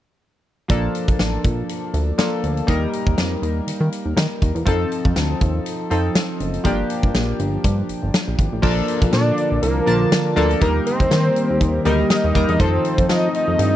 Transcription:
0.68 A#1 F3 A#3 D4 A4, kick, closed hi-hat
0.95 closed hi-hat
1.08 A#1, kick, closed hi-hat
1.19 A1, snare, closed hi-hat
1.44 A#1, kick, closed hi-hat
1.69 closed hi-hat
1.94 D2, closed hi-hat
2.18 F3 A#3 D4 A4, snare, closed hi-hat
2.44 D2, closed hi-hat
2.57 closed hi-hat
2.67 D#2 G3 A#3 D#4 A#4, kick, closed hi-hat
2.93 closed hi-hat
3.07 D#2, kick
3.18 F2, snare, closed hi-hat
3.42 D#2, closed hi-hat
3.67 D#3, closed hi-hat
3.81 D#3
3.92 closed hi-hat
4.06 D#2
4.17 D#3, snare, closed hi-hat
4.42 D#2, kick, closed hi-hat
4.55 E2, closed hi-hat
4.65 F2 F3 C4 D#4 A4, kick, closed hi-hat
4.92 closed hi-hat
5.05 F2, kick
5.16 D2, snare, closed hi-hat
5.41 D#2, kick, closed hi-hat
5.66 closed hi-hat
5.90 F2 F3 C4 D#4 A4, closed hi-hat
6.15 snare, closed hi-hat
6.40 F#1, closed hi-hat
6.54 closed hi-hat
6.64 G1 F3 A#3 D4 G4, kick, closed hi-hat
6.90 closed hi-hat
7.03 G1, kick
7.15 A#1, snare, closed hi-hat
7.39 G1, closed hi-hat
7.64 G2, kick, closed hi-hat
7.89 G1, closed hi-hat
8.03 G1
8.14 snare, closed hi-hat
8.27 A#1
8.38 G#1, kick, closed hi-hat
8.52 A1
8.62 A#1 D3 F3 A#3 D4 F4 A4, kick, crash
8.88 closed hi-hat
9.02 A#1, kick, closed hi-hat
9.13 A#2 D5, snare, closed hi-hat
9.38 closed hi-hat
9.52 A#1
9.62 C2 A#4, closed hi-hat
9.86 A#1 F3 A#3 D4 A5, closed hi-hat
10.12 snare, closed hi-hat
10.36 D2 F3 A#3 D4 A4, closed hi-hat
10.50 closed hi-hat
10.61 D#2 D#3 G3 A#3 D#4 G4 A#4, kick, closed hi-hat
10.86 C5, closed hi-hat
11.00 D#2, kick, closed hi-hat
11.11 D#3, snare, closed hi-hat
11.36 closed hi-hat
11.50 D#2
11.61 D#2, kick, closed hi-hat
11.85 D2 G3 A#3 D#4 A#4, closed hi-hat
12.10 D#5, snare, closed hi-hat
12.24 D#2
12.35 D#2 G3 A#3 D#4 A#4, kick, closed hi-hat
12.49 E2 D#5, closed hi-hat
12.59 F2 F3 A3 C4 D#4 F4 A4 C5, kick, closed hi-hat
12.85 closed hi-hat
12.98 F2, kick, closed hi-hat
13.09 F3 D#5, snare, closed hi-hat
13.34 D#5, closed hi-hat
13.48 F2
13.59 G2, closed hi-hat

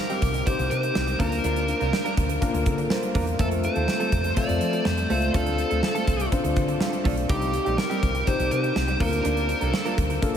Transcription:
Already playing: C4 D#4 G4 C5
0.00 A#4
0.10 G3 C4 D#4 G4, closed hi-hat
0.22 C2, muted clean electric guitar stroke, kick, closed hi-hat
0.34 muted clean electric guitar stroke, closed hi-hat
0.46 C4 D#4 G4 C5, muted clean electric guitar stroke, kick, closed hi-hat
0.59 C2, muted clean electric guitar stroke, closed hi-hat
0.71 C3 C5, closed hi-hat
0.83 muted clean electric guitar stroke, closed hi-hat
0.95 C2, muted clean electric guitar stroke, snare
1.07 muted clean electric guitar stroke, closed hi-hat
1.19 D2 A#3 D4 F4 A#4, kick, closed hi-hat
1.32 muted clean electric guitar stroke, closed hi-hat
1.44 D2 A#3 D4 F4 A#4, closed hi-hat
1.56 closed hi-hat
1.68 muted clean electric guitar stroke, closed hi-hat
1.80 C2 A#3 D4 F4 A#4, closed hi-hat
1.93 muted clean electric guitar stroke, snare
2.05 A#3 D4 F4 A#4, closed hi-hat
2.17 D2, muted clean electric guitar stroke, kick, closed hi-hat
2.29 muted clean electric guitar stroke, closed hi-hat
2.41 A#3 D4 F4 A#4, muted clean electric guitar stroke, kick, closed hi-hat
2.54 D2, muted clean electric guitar stroke, closed hi-hat
2.66 D3 A4, kick, closed hi-hat
2.78 muted clean electric guitar stroke, closed hi-hat
2.90 C5, muted clean electric guitar stroke, snare
3.02 muted clean electric guitar stroke, closed hi-hat
3.15 E2 A#3 D4 F4 A#4, kick, open hi-hat
3.27 muted clean electric guitar stroke, closed hi-hat
3.39 F2 A3 C4 F4 A4, kick, closed hi-hat
3.51 closed hi-hat
3.63 C5, muted clean electric guitar stroke, closed hi-hat
3.76 D#2 A3 C4 F4 A4, closed hi-hat
3.88 muted clean electric guitar stroke, snare
4.00 A3 C4 F4 A4, closed hi-hat
4.12 F2, muted clean electric guitar stroke, kick, closed hi-hat
4.24 muted clean electric guitar stroke, closed hi-hat
4.36 A3 C4 F4 A4 D5, muted clean electric guitar stroke, kick, closed hi-hat
4.48 F2, muted clean electric guitar stroke, closed hi-hat
4.61 F3, closed hi-hat
4.73 muted clean electric guitar stroke, closed hi-hat
4.85 F2 C5, muted clean electric guitar stroke, snare
4.97 muted clean electric guitar stroke, closed hi-hat
5.10 C#2 A3 C4 F4 A4, open hi-hat
5.22 muted clean electric guitar stroke, closed hi-hat
5.34 D2 A3 C4 D4 F4 A4, kick, closed hi-hat
5.46 closed hi-hat
5.58 muted clean electric guitar stroke, closed hi-hat
5.70 D2 A3 C4 F4 A4, closed hi-hat
5.83 muted clean electric guitar stroke, snare
5.95 A3 C4 F4 A4, closed hi-hat
6.07 C2, muted clean electric guitar stroke, kick, closed hi-hat
6.19 muted clean electric guitar stroke, closed hi-hat
6.31 C4 D4 F4 C5, muted clean electric guitar stroke, kick, closed hi-hat
6.44 D2, muted clean electric guitar stroke, closed hi-hat
6.56 D3, kick, closed hi-hat
6.68 muted clean electric guitar stroke, closed hi-hat
6.80 F5, muted clean electric guitar stroke, snare
6.92 muted clean electric guitar stroke, closed hi-hat
7.04 B1 A3 C4 F4 A4 D5, kick, open hi-hat
7.17 muted clean electric guitar stroke, closed hi-hat
7.29 C2 G3 C4 D#4 G4 C5, kick, closed hi-hat
7.42 closed hi-hat
7.53 muted clean electric guitar stroke, closed hi-hat
7.65 A#1 G3 C4 D#4 G4, closed hi-hat
7.78 A#4, muted clean electric guitar stroke, snare
7.90 G3 C4 D#4 G4, closed hi-hat
8.02 C2, muted clean electric guitar stroke, kick, closed hi-hat
8.15 muted clean electric guitar stroke, closed hi-hat
8.27 C4 D#4 G4 C5, muted clean electric guitar stroke, kick, closed hi-hat
8.39 C2, muted clean electric guitar stroke, closed hi-hat
8.51 C3 C5, closed hi-hat
8.63 muted clean electric guitar stroke, closed hi-hat
8.76 C2, muted clean electric guitar stroke, snare
8.88 muted clean electric guitar stroke, closed hi-hat
9.00 D2 A#3 D4 F4 A#4, kick, open hi-hat
9.12 muted clean electric guitar stroke, closed hi-hat
9.24 D2 A#3 D4 F4 A#4, closed hi-hat
9.37 closed hi-hat
9.49 muted clean electric guitar stroke, closed hi-hat
9.61 C2 A#3 D4 F4 A4 A#4, closed hi-hat
9.73 muted clean electric guitar stroke, snare
9.85 A#3 D4 F4 A#4, closed hi-hat
9.98 D2, muted clean electric guitar stroke, kick, closed hi-hat
10.10 muted clean electric guitar stroke, closed hi-hat
10.22 A#3 D4 F4 A4, muted clean electric guitar stroke, kick, closed hi-hat

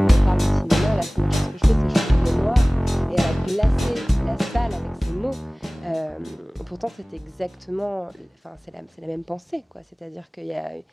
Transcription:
0.09 G1, kick, closed hi-hat
0.39 closed hi-hat
0.70 G1, snare, closed hi-hat
1.02 closed hi-hat
1.18 G1
1.32 closed hi-hat
1.63 D2, kick, closed hi-hat
1.95 snare, closed hi-hat
2.10 E1, kick
2.25 closed hi-hat
2.56 F1, kick, closed hi-hat
2.87 closed hi-hat
3.17 F1, snare, closed hi-hat
3.48 closed hi-hat
3.63 F1, kick
3.78 closed hi-hat
3.94 snare
4.09 C2, kick, closed hi-hat
4.39 snare, closed hi-hat
4.55 F1, kick
4.71 closed hi-hat
5.01 D#2, kick, closed hi-hat
5.32 closed hi-hat
5.63 D#2, snare, closed hi-hat
5.94 closed hi-hat
6.09 D#2
6.25 closed hi-hat
6.56 A#1, kick, closed hi-hat
6.86 snare, closed hi-hat
7.02 G2
7.17 C2, kick, closed hi-hat
7.48 closed hi-hat
7.79 closed hi-hat
8.08 C2, snare, closed hi-hat
8.40 closed hi-hat
8.55 E2, kick
8.70 F2, high tom
8.87 snare
9.01 C2
9.16 kick
9.32 mid tom
9.46 F2
9.63 floor tom
9.78 kick

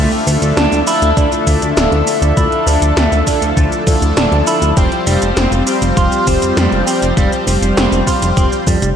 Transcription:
Already playing: D3 F3 A3 D4 E4 F4 A4 E5
0.12 closed hi-hat
0.27 D2, open hi-hat, shaker
0.42 D2, closed hi-hat, shaker
0.57 D2 D4, snare, closed hi-hat, shaker
0.72 D2, closed hi-hat, shaker
0.87 A3 D4 E4 F4 A4, open hi-hat, shaker
1.02 D2, closed hi-hat, shaker
1.17 D2 D4, kick, closed hi-hat, shaker
1.32 closed hi-hat, shaker
1.47 D2 A3, kick, open hi-hat, shaker
1.62 D2, closed hi-hat, shaker
1.77 D1 D4, snare, closed hi-hat, shaker
1.92 D2, closed hi-hat
2.07 open hi-hat, shaker
2.22 D2, closed hi-hat, shaker
2.37 D2 A3 D4 E4 F4 A4, kick, closed hi-hat, shaker
2.52 closed hi-hat
2.67 D2 D4, open hi-hat, shaker
2.82 D2, closed hi-hat, shaker
2.97 D2 A3, snare, closed hi-hat, shaker
3.12 D2, closed hi-hat, shaker
3.27 A3 D4 E4 F4 A4, kick, open hi-hat, shaker
3.42 D2, closed hi-hat, shaker
3.57 D2 A3, kick, closed hi-hat, shaker
3.72 closed hi-hat, shaker
3.87 D2 A3 D4 E4 F4 A4, kick, open hi-hat, shaker
4.02 D2, closed hi-hat, shaker
4.17 D1 D4, snare, closed hi-hat, shaker
4.32 D2, closed hi-hat
4.47 E4, open hi-hat, shaker
4.62 D2, closed hi-hat, shaker
4.77 F1 G3 C4 F4 G4 C5, kick, closed hi-hat, shaker
4.92 closed hi-hat
5.07 F1 G3, open hi-hat, shaker
5.22 F1, closed hi-hat, shaker
5.37 F1 C4, snare, closed hi-hat, shaker
5.52 F1, closed hi-hat, shaker
5.67 G3 C4 F4 G4 C5, open hi-hat, shaker
5.82 F1, closed hi-hat, shaker
5.97 F1 F4, kick, closed hi-hat, shaker
6.12 closed hi-hat, shaker
6.27 F1 C4, kick, open hi-hat, shaker
6.42 F1, closed hi-hat, shaker
6.57 F2 G3, snare, closed hi-hat, shaker
6.72 F1, closed hi-hat
6.87 C4, open hi-hat, shaker
7.02 F1, closed hi-hat, shaker
7.17 F1 G3 C4 F4 G4 C5, kick, closed hi-hat, shaker
7.32 closed hi-hat, shaker
7.47 F1, open hi-hat, shaker
7.62 F1, closed hi-hat, shaker
7.77 F1 C4, snare, closed hi-hat, shaker
7.92 F1, closed hi-hat, shaker
8.07 G3 C4 F4 G4 C5, kick, open hi-hat, shaker
8.22 F1, closed hi-hat, shaker
8.37 F1 C4, kick, closed hi-hat, shaker
8.52 closed hi-hat, shaker
8.67 F2 G3, kick, open hi-hat, shaker
8.82 F1, closed hi-hat, shaker

